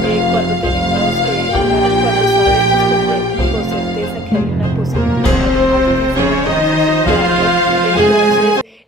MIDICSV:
0, 0, Header, 1, 13, 480
1, 0, Start_track
1, 0, Tempo, 605449
1, 1227, Time_signature, 6, 3, 24, 8
1, 1709, Tempo, 618557
1, 4109, Tempo, 605449
1, 6776, End_track
2, 0, Start_track
2, 0, Title_t, "Violin section"
2, 0, Program_c, 0, 48
2, 0, Note_on_c, 0, 77, 66
2, 491, Note_off_c, 0, 77, 0
2, 504, Note_on_c, 0, 77, 84
2, 1212, Note_off_c, 0, 77, 0
2, 1223, Note_on_c, 0, 79, 94
2, 2666, Note_off_c, 0, 79, 0
2, 2666, Note_on_c, 0, 77, 62
2, 3389, Note_off_c, 0, 77, 0
2, 3867, Note_on_c, 0, 70, 55
2, 4091, Note_off_c, 0, 70, 0
2, 4096, Note_on_c, 0, 72, 67
2, 4824, Note_off_c, 0, 72, 0
2, 4828, Note_on_c, 0, 73, 79
2, 5065, Note_on_c, 0, 75, 82
2, 5069, Note_off_c, 0, 73, 0
2, 5540, Note_on_c, 0, 77, 87
2, 5549, Note_off_c, 0, 75, 0
2, 6251, Note_off_c, 0, 77, 0
2, 6265, Note_on_c, 0, 80, 95
2, 6746, Note_off_c, 0, 80, 0
2, 6747, Note_on_c, 0, 72, 80
2, 6776, Note_off_c, 0, 72, 0
2, 6776, End_track
3, 0, Start_track
3, 0, Title_t, "Violin section"
3, 0, Program_c, 1, 48
3, 0, Note_on_c, 1, 77, 75
3, 485, Note_off_c, 1, 77, 0
3, 494, Note_on_c, 1, 77, 83
3, 1207, Note_off_c, 1, 77, 0
3, 1232, Note_on_c, 1, 79, 98
3, 2671, Note_off_c, 1, 79, 0
3, 2680, Note_on_c, 1, 77, 59
3, 3381, Note_off_c, 1, 77, 0
3, 3864, Note_on_c, 1, 70, 59
3, 4090, Note_off_c, 1, 70, 0
3, 4109, Note_on_c, 1, 72, 69
3, 4830, Note_off_c, 1, 72, 0
3, 4836, Note_on_c, 1, 73, 77
3, 5069, Note_on_c, 1, 75, 83
3, 5073, Note_off_c, 1, 73, 0
3, 5551, Note_off_c, 1, 75, 0
3, 5564, Note_on_c, 1, 77, 91
3, 6263, Note_off_c, 1, 77, 0
3, 6279, Note_on_c, 1, 80, 86
3, 6750, Note_on_c, 1, 72, 83
3, 6752, Note_off_c, 1, 80, 0
3, 6776, Note_off_c, 1, 72, 0
3, 6776, End_track
4, 0, Start_track
4, 0, Title_t, "Flute section"
4, 0, Program_c, 2, 73
4, 3870, Note_on_c, 2, 70, 59
4, 4093, Note_off_c, 2, 70, 0
4, 4112, Note_on_c, 2, 72, 72
4, 4818, Note_off_c, 2, 72, 0
4, 4837, Note_on_c, 2, 73, 79
4, 5071, Note_on_c, 2, 75, 77
4, 5073, Note_off_c, 2, 73, 0
4, 5544, Note_on_c, 2, 77, 86
4, 5552, Note_off_c, 2, 75, 0
4, 6266, Note_on_c, 2, 80, 95
4, 6268, Note_off_c, 2, 77, 0
4, 6743, Note_on_c, 2, 72, 84
4, 6746, Note_off_c, 2, 80, 0
4, 6776, Note_off_c, 2, 72, 0
4, 6776, End_track
5, 0, Start_track
5, 0, Title_t, "Viola section"
5, 0, Program_c, 3, 48
5, 24, Note_on_c, 3, 72, 54
5, 27, Note_on_c, 3, 68, 54
5, 87, Note_off_c, 3, 72, 0
5, 90, Note_off_c, 3, 68, 0
5, 267, Note_on_c, 3, 72, 53
5, 269, Note_on_c, 3, 68, 54
5, 331, Note_off_c, 3, 72, 0
5, 332, Note_off_c, 3, 68, 0
5, 501, Note_on_c, 3, 72, 57
5, 503, Note_on_c, 3, 68, 59
5, 565, Note_off_c, 3, 72, 0
5, 566, Note_off_c, 3, 68, 0
5, 744, Note_on_c, 3, 68, 55
5, 748, Note_on_c, 3, 72, 52
5, 807, Note_off_c, 3, 68, 0
5, 811, Note_off_c, 3, 72, 0
5, 976, Note_on_c, 3, 68, 55
5, 979, Note_on_c, 3, 72, 56
5, 1040, Note_off_c, 3, 68, 0
5, 1043, Note_off_c, 3, 72, 0
5, 1220, Note_on_c, 3, 70, 64
5, 1223, Note_on_c, 3, 74, 61
5, 1283, Note_off_c, 3, 70, 0
5, 1287, Note_off_c, 3, 74, 0
5, 1459, Note_on_c, 3, 70, 51
5, 1460, Note_on_c, 3, 74, 53
5, 1522, Note_off_c, 3, 70, 0
5, 1523, Note_off_c, 3, 74, 0
5, 1709, Note_on_c, 3, 74, 51
5, 1710, Note_on_c, 3, 70, 46
5, 1771, Note_off_c, 3, 74, 0
5, 1772, Note_off_c, 3, 70, 0
5, 1944, Note_on_c, 3, 70, 54
5, 1946, Note_on_c, 3, 74, 57
5, 2006, Note_off_c, 3, 70, 0
5, 2008, Note_off_c, 3, 74, 0
5, 2188, Note_on_c, 3, 74, 50
5, 2190, Note_on_c, 3, 70, 48
5, 2250, Note_off_c, 3, 74, 0
5, 2252, Note_off_c, 3, 70, 0
5, 2425, Note_on_c, 3, 70, 49
5, 2425, Note_on_c, 3, 74, 46
5, 2487, Note_off_c, 3, 70, 0
5, 2487, Note_off_c, 3, 74, 0
5, 2666, Note_on_c, 3, 68, 51
5, 2666, Note_on_c, 3, 72, 55
5, 2728, Note_off_c, 3, 68, 0
5, 2728, Note_off_c, 3, 72, 0
5, 2915, Note_on_c, 3, 68, 49
5, 2915, Note_on_c, 3, 72, 46
5, 2977, Note_off_c, 3, 68, 0
5, 2977, Note_off_c, 3, 72, 0
5, 3155, Note_on_c, 3, 72, 47
5, 3156, Note_on_c, 3, 68, 47
5, 3217, Note_off_c, 3, 72, 0
5, 3219, Note_off_c, 3, 68, 0
5, 3403, Note_on_c, 3, 72, 52
5, 3405, Note_on_c, 3, 68, 52
5, 3465, Note_off_c, 3, 72, 0
5, 3467, Note_off_c, 3, 68, 0
5, 3629, Note_on_c, 3, 68, 50
5, 3631, Note_on_c, 3, 72, 47
5, 3691, Note_off_c, 3, 68, 0
5, 3693, Note_off_c, 3, 72, 0
5, 3871, Note_on_c, 3, 72, 48
5, 3872, Note_on_c, 3, 68, 48
5, 3933, Note_off_c, 3, 72, 0
5, 3934, Note_off_c, 3, 68, 0
5, 4114, Note_on_c, 3, 68, 75
5, 4117, Note_on_c, 3, 72, 77
5, 4337, Note_off_c, 3, 68, 0
5, 4359, Note_on_c, 3, 60, 52
5, 4422, Note_off_c, 3, 60, 0
5, 4591, Note_on_c, 3, 65, 55
5, 4655, Note_off_c, 3, 65, 0
5, 4837, Note_on_c, 3, 68, 81
5, 5057, Note_off_c, 3, 68, 0
5, 5078, Note_on_c, 3, 60, 70
5, 5142, Note_off_c, 3, 60, 0
5, 5559, Note_on_c, 3, 68, 82
5, 5779, Note_off_c, 3, 68, 0
5, 5801, Note_on_c, 3, 60, 55
5, 5865, Note_off_c, 3, 60, 0
5, 6035, Note_on_c, 3, 65, 61
5, 6099, Note_off_c, 3, 65, 0
5, 6275, Note_on_c, 3, 68, 85
5, 6496, Note_off_c, 3, 68, 0
5, 6513, Note_on_c, 3, 60, 70
5, 6576, Note_off_c, 3, 60, 0
5, 6776, Note_off_c, 3, 72, 0
5, 6776, End_track
6, 0, Start_track
6, 0, Title_t, "French horn section"
6, 0, Program_c, 4, 60
6, 0, Note_on_c, 4, 65, 88
6, 494, Note_off_c, 4, 65, 0
6, 504, Note_on_c, 4, 65, 94
6, 1211, Note_off_c, 4, 65, 0
6, 1220, Note_on_c, 4, 67, 113
6, 2665, Note_off_c, 4, 67, 0
6, 2666, Note_on_c, 4, 65, 75
6, 3388, Note_off_c, 4, 65, 0
6, 3863, Note_on_c, 4, 58, 74
6, 4089, Note_off_c, 4, 58, 0
6, 4109, Note_on_c, 4, 60, 88
6, 4818, Note_on_c, 4, 61, 90
6, 4831, Note_off_c, 4, 60, 0
6, 5056, Note_on_c, 4, 63, 90
6, 5059, Note_off_c, 4, 61, 0
6, 5545, Note_off_c, 4, 63, 0
6, 5548, Note_on_c, 4, 65, 108
6, 6255, Note_off_c, 4, 65, 0
6, 6261, Note_on_c, 4, 68, 110
6, 6734, Note_off_c, 4, 68, 0
6, 6740, Note_on_c, 4, 60, 93
6, 6776, Note_off_c, 4, 60, 0
6, 6776, End_track
7, 0, Start_track
7, 0, Title_t, "Trumpet"
7, 0, Program_c, 5, 56
7, 3875, Note_on_c, 5, 58, 61
7, 4115, Note_on_c, 5, 60, 74
7, 4126, Note_off_c, 5, 58, 0
7, 4838, Note_on_c, 5, 61, 72
7, 4850, Note_off_c, 5, 60, 0
7, 5073, Note_on_c, 5, 63, 83
7, 5085, Note_off_c, 5, 61, 0
7, 5545, Note_off_c, 5, 63, 0
7, 5550, Note_on_c, 5, 65, 92
7, 6256, Note_off_c, 5, 65, 0
7, 6272, Note_on_c, 5, 68, 89
7, 6739, Note_off_c, 5, 68, 0
7, 6749, Note_on_c, 5, 60, 88
7, 6776, Note_off_c, 5, 60, 0
7, 6776, End_track
8, 0, Start_track
8, 0, Title_t, "Cello section"
8, 0, Program_c, 6, 48
8, 0, Note_on_c, 6, 41, 76
8, 424, Note_off_c, 6, 41, 0
8, 511, Note_on_c, 6, 41, 71
8, 1144, Note_off_c, 6, 41, 0
8, 1224, Note_on_c, 6, 46, 77
8, 1861, Note_off_c, 6, 46, 0
8, 1943, Note_on_c, 6, 46, 64
8, 2581, Note_off_c, 6, 46, 0
8, 2669, Note_on_c, 6, 41, 62
8, 3305, Note_off_c, 6, 41, 0
8, 3385, Note_on_c, 6, 41, 55
8, 3858, Note_off_c, 6, 41, 0
8, 3868, Note_on_c, 6, 46, 57
8, 4091, Note_off_c, 6, 46, 0
8, 4102, Note_on_c, 6, 48, 67
8, 4813, Note_off_c, 6, 48, 0
8, 4832, Note_on_c, 6, 49, 76
8, 5065, Note_on_c, 6, 51, 79
8, 5071, Note_off_c, 6, 49, 0
8, 5539, Note_off_c, 6, 51, 0
8, 5548, Note_on_c, 6, 53, 87
8, 6255, Note_off_c, 6, 53, 0
8, 6268, Note_on_c, 6, 56, 92
8, 6747, Note_off_c, 6, 56, 0
8, 6747, Note_on_c, 6, 48, 84
8, 6776, Note_off_c, 6, 48, 0
8, 6776, End_track
9, 0, Start_track
9, 0, Title_t, "Double bass section"
9, 0, Program_c, 7, 48
9, 0, Note_on_c, 7, 29, 77
9, 420, Note_off_c, 7, 29, 0
9, 497, Note_on_c, 7, 29, 73
9, 1137, Note_off_c, 7, 29, 0
9, 1220, Note_on_c, 7, 34, 65
9, 1859, Note_off_c, 7, 34, 0
9, 1947, Note_on_c, 7, 34, 65
9, 2583, Note_off_c, 7, 34, 0
9, 2665, Note_on_c, 7, 29, 58
9, 3303, Note_off_c, 7, 29, 0
9, 3385, Note_on_c, 7, 29, 61
9, 4023, Note_off_c, 7, 29, 0
9, 4106, Note_on_c, 7, 41, 72
9, 4169, Note_off_c, 7, 41, 0
9, 4345, Note_on_c, 7, 41, 57
9, 4409, Note_off_c, 7, 41, 0
9, 4583, Note_on_c, 7, 41, 61
9, 4646, Note_off_c, 7, 41, 0
9, 4824, Note_on_c, 7, 41, 80
9, 4888, Note_off_c, 7, 41, 0
9, 5064, Note_on_c, 7, 41, 55
9, 5128, Note_off_c, 7, 41, 0
9, 5541, Note_on_c, 7, 41, 86
9, 5604, Note_off_c, 7, 41, 0
9, 5783, Note_on_c, 7, 41, 64
9, 5846, Note_off_c, 7, 41, 0
9, 6021, Note_on_c, 7, 41, 62
9, 6085, Note_off_c, 7, 41, 0
9, 6262, Note_on_c, 7, 41, 89
9, 6325, Note_off_c, 7, 41, 0
9, 6506, Note_on_c, 7, 41, 58
9, 6569, Note_off_c, 7, 41, 0
9, 6776, End_track
10, 0, Start_track
10, 0, Title_t, "Timpani"
10, 0, Program_c, 8, 47
10, 2796, Note_on_c, 8, 41, 30
10, 2848, Note_off_c, 8, 41, 0
10, 2858, Note_on_c, 8, 41, 34
10, 2902, Note_off_c, 8, 41, 0
10, 2912, Note_on_c, 8, 41, 34
10, 2965, Note_off_c, 8, 41, 0
10, 2973, Note_on_c, 8, 41, 38
10, 3021, Note_off_c, 8, 41, 0
10, 3031, Note_on_c, 8, 41, 38
10, 3084, Note_off_c, 8, 41, 0
10, 3098, Note_on_c, 8, 41, 39
10, 3146, Note_off_c, 8, 41, 0
10, 3155, Note_on_c, 8, 41, 40
10, 3203, Note_off_c, 8, 41, 0
10, 3212, Note_on_c, 8, 41, 45
10, 3264, Note_off_c, 8, 41, 0
10, 3279, Note_on_c, 8, 41, 45
10, 3321, Note_off_c, 8, 41, 0
10, 3330, Note_on_c, 8, 41, 51
10, 3382, Note_off_c, 8, 41, 0
10, 3396, Note_on_c, 8, 41, 53
10, 3445, Note_off_c, 8, 41, 0
10, 3455, Note_on_c, 8, 41, 56
10, 3504, Note_off_c, 8, 41, 0
10, 3517, Note_on_c, 8, 41, 57
10, 3561, Note_off_c, 8, 41, 0
10, 3571, Note_on_c, 8, 41, 57
10, 3619, Note_off_c, 8, 41, 0
10, 3629, Note_on_c, 8, 41, 64
10, 3680, Note_off_c, 8, 41, 0
10, 3695, Note_on_c, 8, 41, 67
10, 3733, Note_off_c, 8, 41, 0
10, 3742, Note_on_c, 8, 41, 71
10, 3791, Note_off_c, 8, 41, 0
10, 3800, Note_on_c, 8, 41, 67
10, 3852, Note_off_c, 8, 41, 0
10, 3862, Note_on_c, 8, 41, 71
10, 3915, Note_off_c, 8, 41, 0
10, 3927, Note_on_c, 8, 41, 78
10, 3970, Note_off_c, 8, 41, 0
10, 3979, Note_on_c, 8, 41, 76
10, 4033, Note_off_c, 8, 41, 0
10, 4044, Note_on_c, 8, 41, 86
10, 4095, Note_off_c, 8, 41, 0
10, 4110, Note_on_c, 8, 41, 88
10, 4799, Note_off_c, 8, 41, 0
10, 6776, End_track
11, 0, Start_track
11, 0, Title_t, "Tuba"
11, 0, Program_c, 10, 58
11, 0, Note_on_c, 10, 29, 76
11, 421, Note_off_c, 10, 29, 0
11, 510, Note_on_c, 10, 29, 68
11, 1144, Note_off_c, 10, 29, 0
11, 1225, Note_on_c, 10, 34, 70
11, 1861, Note_off_c, 10, 34, 0
11, 1948, Note_on_c, 10, 34, 58
11, 2584, Note_off_c, 10, 34, 0
11, 2664, Note_on_c, 10, 29, 65
11, 3303, Note_off_c, 10, 29, 0
11, 3392, Note_on_c, 10, 29, 54
11, 4026, Note_off_c, 10, 29, 0
11, 4107, Note_on_c, 10, 29, 76
11, 4204, Note_off_c, 10, 29, 0
11, 4354, Note_on_c, 10, 29, 63
11, 4450, Note_off_c, 10, 29, 0
11, 4595, Note_on_c, 10, 29, 60
11, 4690, Note_off_c, 10, 29, 0
11, 4830, Note_on_c, 10, 29, 74
11, 4926, Note_off_c, 10, 29, 0
11, 5072, Note_on_c, 10, 29, 55
11, 5168, Note_off_c, 10, 29, 0
11, 5556, Note_on_c, 10, 29, 80
11, 5651, Note_off_c, 10, 29, 0
11, 5789, Note_on_c, 10, 29, 66
11, 5886, Note_off_c, 10, 29, 0
11, 6031, Note_on_c, 10, 29, 61
11, 6127, Note_off_c, 10, 29, 0
11, 6275, Note_on_c, 10, 29, 91
11, 6370, Note_off_c, 10, 29, 0
11, 6514, Note_on_c, 10, 29, 66
11, 6608, Note_off_c, 10, 29, 0
11, 6776, End_track
12, 0, Start_track
12, 0, Title_t, "Taiko and cinematic ensemble drums"
12, 506, Note_on_c, 9, 41, 72
12, 585, Note_off_c, 9, 41, 0
12, 1227, Note_on_c, 9, 41, 91
12, 1307, Note_off_c, 9, 41, 0
12, 1945, Note_on_c, 9, 41, 76
12, 2023, Note_off_c, 9, 41, 0
12, 2666, Note_on_c, 9, 41, 87
12, 2744, Note_off_c, 9, 41, 0
12, 3386, Note_on_c, 9, 48, 73
12, 3464, Note_off_c, 9, 48, 0
12, 3629, Note_on_c, 9, 45, 75
12, 3706, Note_off_c, 9, 45, 0
12, 3872, Note_on_c, 9, 43, 82
12, 3950, Note_off_c, 9, 43, 0
12, 4108, Note_on_c, 9, 41, 95
12, 4188, Note_off_c, 9, 41, 0
12, 5553, Note_on_c, 9, 41, 98
12, 5632, Note_off_c, 9, 41, 0
12, 6776, End_track
13, 0, Start_track
13, 0, Title_t, "Drums"
13, 4114, Note_on_c, 9, 35, 66
13, 4114, Note_on_c, 9, 49, 62
13, 4193, Note_off_c, 9, 35, 0
13, 4193, Note_off_c, 9, 49, 0
13, 6776, End_track
0, 0, End_of_file